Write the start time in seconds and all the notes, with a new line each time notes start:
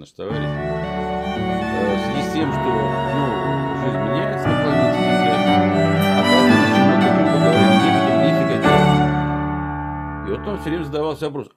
0.29 D2 D3 F#4 D5
0.43 D5
0.57 E3 F#4 E5
0.70 A4
0.82 F#3 D5 F#5
0.97 A4
1.10 D5
1.22 G3 F#4 G5
1.35 A2 F#3 F#5
1.49 D5
1.60 A3 F#4 A5
1.76 A4
1.87 G3 D5 G5
2.02 A4
2.14 F#3 D5 F#5
2.28 F#4
2.40 C#2 A#3 A#5
2.53 E5
2.67 F#4
2.79 C#5
2.93 E5
3.06 C#5
3.18 E5
3.31 F#4
3.44 C#3
3.57 E5
3.70 F#4
3.82 C#5
3.95 E5
4.08 C#5
4.19 E5
4.32 F#4
4.44 B1 D3 D4 D5
4.58 D5
4.69 E3 F#4 E5
4.83 D5
4.95 F#3 F#4 F#5
5.09 D5
5.22 F#4
5.33 G3 D5 G5
5.46 G2 F#3 F#5
5.60 D5
5.72 E3 G4 E5
5.86 E5
5.98 G3 D5 G5
6.11 E5
6.23 B3 D5 B5
6.38 G4
6.49 A2 A3 A5
6.63 D5
6.74 G3 G4 G5
6.89 E5
7.01 F#3 D5 F#5
7.15 E5
7.26 E3 D5 E5
7.41 G4
7.53 A2 G3 C#4 G5
7.68 C#5
7.79 F#3 G4 F#5
7.95 E5
8.07 E3 C#5 E5
8.23 E5
8.37 C#5
8.52 G4
8.62 D2 D3 F#3 D4 A4 D5 F#5 A5